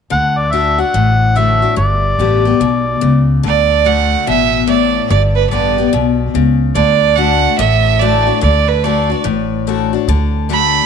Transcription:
0.10 D2 D3 F#5
0.38 D5
0.52 D3 A3 D4 F#4 E5
0.78 D4 F#4 F#5
0.94 A1 A2
1.35 D3 A3 D4 F#4 E5
1.62 D4 F#4
1.76 G1 G2 D5
2.19 A1 D3 G3 B3 G4
2.45 B3 G4
2.60 B1 B2
3.01 C#2 C#3
3.43 D2 D3 D5
3.84 D3 A3 D4 F#4 F#5
4.27 A1 B2 E5
4.67 A2 D5
5.10 G1 G2 D5
5.36 B4
5.50 A1 D3 G3 B3 G4 D5
5.78 B3 G4
5.93 B1 B2
6.34 C#2 C#3
6.75 D2 D3 D5
7.16 D3 A3 D4 F#4 F#5
7.58 A1 A2 E5
8.00 D3 A3 D4 F#4 D5
8.27 D4 F#4
8.41 D2 D3 D5
8.69 B4
8.84 D3 A3 D4 F#4 D5
9.10 D4 F#4
9.24 A1 A2
9.67 D3 A3 D4 F#4
9.93 D4 F#4
10.08 D2 D3
10.49 D3 A3 D4 F#4 B5

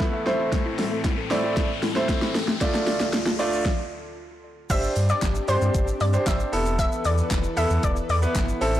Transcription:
Already playing: E2 E3 A3 B3 E4 A4 B4, riser
0.00 E4, kick, snare
0.13 E5
0.26 A2 A3 C4 E4 C5, snare
0.39 E4
0.52 A3, kick, snare, closed hi-hat
0.66 E4
0.78 A4, snare, open hi-hat
0.92 A3
1.04 E4, kick, snare, closed hi-hat
1.18 A4
1.31 A3 C4 E4 D5, snare, open hi-hat
1.44 E4
1.57 kick, snare, closed hi-hat
1.83 E4, snare, open hi-hat
1.96 A3 C4 E4 A4 C5, snare
2.09 kick, snare, closed hi-hat
2.22 E4, snare
2.35 A4, snare, open hi-hat
2.48 A3, snare
2.61 D2 D3 A3 D4 F4 D5, kick, snare, closed hi-hat, shaker
2.74 A5, snare, shaker
2.87 F4, snare, open hi-hat, shaker
3.00 snare, shaker
3.13 snare, closed hi-hat, shaker
3.26 F4, snare, shaker
3.39 A3 D4 F4 D5, open hi-hat, shaker
3.53 shaker
3.65 kick, snare
4.70 G1 C4 D4 G4 C5 E5, kick, closed hi-hat, crash, shaker
4.83 shaker
4.96 G2, open hi-hat, shaker
5.09 D5, shaker
5.22 G1, kick, snare, clap, closed hi-hat, shaker
5.35 shaker
5.48 G2 D4 G4 C5, open hi-hat, shaker
5.61 G2, shaker
5.74 G1, kick, closed hi-hat, shaker
5.88 shaker
6.00 G2 D5, open hi-hat, shaker
6.13 D4 G4 C5, shaker
6.26 G1 E5, kick, snare, clap, closed hi-hat, shaker
6.40 shaker
6.52 E1 E3 B3 E4 A4 B4, open hi-hat, shaker
6.66 shaker
6.79 E5, kick, closed hi-hat, shaker
6.92 shaker
7.05 E2 D5, open hi-hat, shaker
7.18 shaker
7.31 E1, kick, snare, clap, closed hi-hat, shaker
7.44 shaker
7.57 E2 B3 E4 A4 E5, open hi-hat, shaker
7.70 E2, shaker
7.83 E1 D5, kick, closed hi-hat, shaker
7.96 shaker
8.09 E2 D5, open hi-hat, shaker
8.22 B3 E4 B4, shaker
8.35 G1, kick, snare, clap, closed hi-hat, shaker
8.49 shaker
8.61 A1 A3 C4 E4 A4, open hi-hat, shaker
8.74 shaker

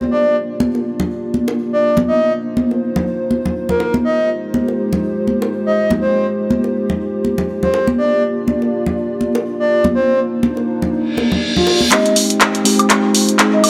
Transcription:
Already playing: A#3 D4 F4 G4 D5
0.01 high conga
0.11 D5
0.60 high conga
0.75 high bongo
1.00 low conga
1.34 high conga
1.48 high bongo
1.73 D5
1.97 high conga, low conga
2.08 D#4 C5 D#5
2.57 high conga
2.71 high bongo
2.96 low conga
3.31 high conga
3.46 low conga
3.69 A#4, low conga
3.80 high bongo
3.94 high conga
4.05 G#3 G4 C5 D#5
4.54 high conga
4.68 high bongo
4.93 low conga
5.27 high conga
5.42 high bongo
5.66 D#5
5.90 high conga, low conga
6.02 C5
6.50 high conga
6.64 high bongo
6.90 low conga
7.25 high conga
7.38 low conga
7.63 C5, low conga
7.74 A#3 D4 F4 D5, high bongo
7.87 high conga
7.98 D5
8.48 high conga
8.62 high bongo
8.86 low conga
9.21 high conga
9.35 high bongo
9.60 D5
9.84 high conga, low conga
9.95 A#3 D4 D#4 C5
10.43 high conga
10.57 high bongo
10.82 low conga
10.93 G4 D5, reverse cymbal
11.17 high bongo, high conga
11.32 low conga
11.56 F4, low conga
11.67 high bongo
11.81 high conga
11.91 G#3 C4 D#4 F4 G4 C5 D#5 G5, clap, closed hi-hat, riser
12.06 closed hi-hat
12.16 open hi-hat
12.30 closed hi-hat
12.41 clap, closed hi-hat
12.55 closed hi-hat
12.64 G#3 C4 D#4 G4, open hi-hat
12.79 closed hi-hat, high woodblock
12.90 clap, closed hi-hat
13.15 open hi-hat
13.29 closed hi-hat
13.39 G#3 C4 D#4 G#4, clap, closed hi-hat
13.53 D#5
13.64 open hi-hat, high woodblock

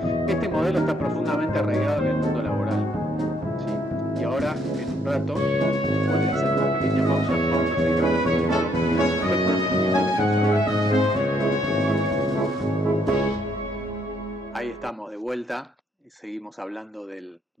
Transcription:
Already playing: E4
0.02 E2 D#5, concert bass drum
0.27 E3 C#4 E4 C#5, snare
0.51 D#2 G4 C5, concert bass drum
0.75 G3 C#4 D#4 G4 A#4 C#5, snare
0.99 A#1 D#4 G#4, concert bass drum
1.24 G3 C#4 D#4 G4 A#4 C#5, snare
1.48 G#2 C5, concert bass drum
1.73 F#3 G#3 D#4 F#4 C#5 D#5, snare
1.96 D#2 C4 C5, concert bass drum
2.22 F#3 G#3 D#4 F#4 A4 D#5, snare
2.45 G#2 G#4, concert bass drum
2.69 F#3 G#3 D#4 F#4 D#5, snare
2.93 D#2 D#4 G#4, concert bass drum
3.17 F#3 G#3 D#4 F#4 D#5, snare
3.42 C#2 E4, concert bass drum
3.66 E3 G#3 C#4 E4 E5, snare
3.90 G#1, concert bass drum
4.14 E3 G#3 C#4 E4 E5, snare
4.38 C#2, concert bass drum, snare
4.63 E3 G#3 C#4 E4 E5
4.87 G#1, concert bass drum, snare
5.12 E3 G#3 C#4 E4 E5
5.35 C#2 C#5 C#6, concert bass drum, snare, crash
5.60 E3 G#3 C#4 E4, snare
5.72 snare
5.84 G#1, concert bass drum, snare
6.07 E3 G#3 C#4 E4 F#5 F#6
6.32 C#2 E5 E6, concert bass drum, snare
6.45 snare
6.56 E3 G#3 C#4 E4, snare
6.80 G#1, concert bass drum, snare
7.04 E3 G#3 C#4 E4 D#5 D#6
7.28 E2 C#5 C#6, concert bass drum, snare, crash
7.52 G#3 C#4 E4, snare
7.65 snare
7.77 E2, concert bass drum, snare
8.00 G#3 C#4 E4 B4 B5
8.25 E2 C#5 C#6, concert bass drum, snare
8.37 snare
8.48 G#3 C#4 E4 A4 A5, snare
8.71 E2 B4 B5, concert bass drum, snare
8.96 G#3 C#4 E4 C#5 C#6
9.20 F#2 D#5 D#6, concert bass drum, snare, crash
9.45 A3 C#4 D#4, snare
9.58 snare
9.70 F#2, concert bass drum, snare
9.93 A3 C#4 D#4 G#5 G#6
10.18 G#2 F#5 F#6, concert bass drum, snare
10.31 snare
10.41 G#3 C#4 G#4, snare
10.50 E5 E6
10.66 G#2 D#5 D#6, concert bass drum, snare
10.89 G#3 C4 G#4 C5 C6
11.14 C#2 C#5 C#6, concert bass drum, snare, crash
11.38 G#3 E4 G#4, snare
11.51 snare
11.63 G#1 E3, concert bass drum, snare
11.86 G#3 E4 G#4
12.11 C#2, concert bass drum, snare
12.34 G#3 A3 E4 G#4
12.59 G#1 G#3, concert bass drum, snare
12.83 G#3 E4 G#4
13.06 C#2 G#3 E4 G#4 C#5 C#6, concert bass drum, snare, crash

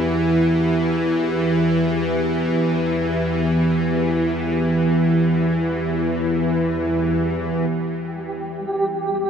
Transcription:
Already playing: E2 E3 B3 E4 G4
7.72 E2 E3 G4

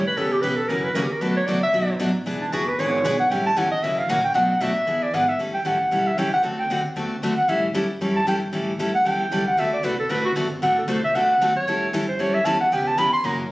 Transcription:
Already playing: A2
0.07 B4
0.17 C#3 E3 B3 C#4 G4 A4
0.32 G4
0.42 B2 C#3 E3 B3 C#4 G4 B4
0.56 A4
0.68 F#2 C#3 E3 A#3 C#4 F#4 A#4
0.83 B4
0.94 E2 C#3 E3 A#3 C#4 F#4 A#4
1.03 G4
1.12 A#4
1.21 D2 B2 F#3 A3 D4 F#4 B4
1.37 C#5
1.47 C#2 B2 F#3 A3 D4 F#4 D5
1.63 E5
1.73 B1 B2 F#3 A3 D4 F#4
2.00 A1 B2 F#3 A3 D4 F#4
2.26 E1 E3 B3 D4 G#4
2.41 D4
2.52 F#1 E3 B3 D4 F#4 G#4
2.69 B4
2.78 G#1 E3 B3 D4 G#4 C#5
3.04 B1 E3 B3 D4 G#4
3.19 F#5
3.30 A1 E3 G3 C#4 E4 A4 G5
3.46 A5
3.56 E2 E3 G3 C#4 E4 A4 F#5
3.71 D#5
3.82 F#2 C#3 E3 A#3 C#4 F#4 E5
3.99 F5
4.08 A#2 C#3 E3 A#3 C#4 F#4 F#5
4.24 G5
4.34 B2 F#3 A3 D4 F#4 F#5
4.50 F#5
4.61 A2 B2 F#3 A3 D4 F#4 E5
4.76 muted upright bass stroke
4.87 E2 E3 B3 D4 G#4
5.02 D5
5.14 G#2 E3 B3 D4 G#4 F#5
5.29 E5
5.39 A2 E3 G3 C#4 E4 A4
5.54 G5, muted upright bass stroke
5.65 A1 E3 G3 C#4 E4 A4 F#5
5.91 B1 E3 G3 C#4 E4 A4
6.07 E5
6.17 C#2 E3 G3 C#4 E4 A4 G5
6.33 F#5
6.43 D2 D3 A3 C4 F#4 A4
6.59 G5
6.70 D#2 D3 A3 C4 F#4 A4 F#5
6.96 E2 D3 A3 C4 F#4 A4
7.22 F#2 D3 A3 C4 F#4 A4
7.37 F#5, muted upright bass stroke
7.48 A2 E3 G3 C#4 E4 A4 E5
7.74 E2 E3 G3 C#4 E4 A4
7.90 muted upright bass stroke
8.01 F#2 E3 G3 C#4 E4 A4
8.16 A5
8.26 G2 E3 G3 C#4 E4 A4 G5
8.53 A2 E3 G3 C#4 E4 A4
8.79 D2 E3 G3 C#4 E4 A4
8.95 F#5
9.05 E2 E3 G3 C#4 E4 A4 G5
9.31 C#2 E3 G3 C#4 E4 A4
9.47 F#5
9.57 D2 D3 A3 C4 F#4 A4 E5
9.73 D5
9.83 C2 D3 A3 C4 F#4 A4 B4
10.00 A4
10.09 A1 D3 A3 C4 F#4 A4 B4
10.26 F#4
10.36 G1 D3 A3 C4 F#4 A4
10.62 A1 D3 A3 C4 F#4 A4 F#5
10.78 A4
10.88 C2 D3 A3 C4 F#4 A4 C5
11.04 E5
11.15 D2 D3 A3 C4 F#4 A4 F#5
11.41 F#2 D3 A3 C4 F#4 A4
11.56 C#5
11.67 A2 E3 G3 C#4 E4 A4
11.93 G2 E3 G3 C#4 E4 A4
12.08 C5
12.19 F#2 E3 G3 C#4 E4 A4 C#5
12.34 E5
12.45 E2 E3 G3 C#4 E4 A4 A5
12.61 F#5
12.71 C#2 C#3 E3 B3 C#4 G4 G5
12.87 A5
12.98 E2 C#3 E3 B3 C#4 G4 B5
13.13 C6
13.24 F#2 C#3 E3 A#3 C#4 F#4 A#5
13.40 C#5

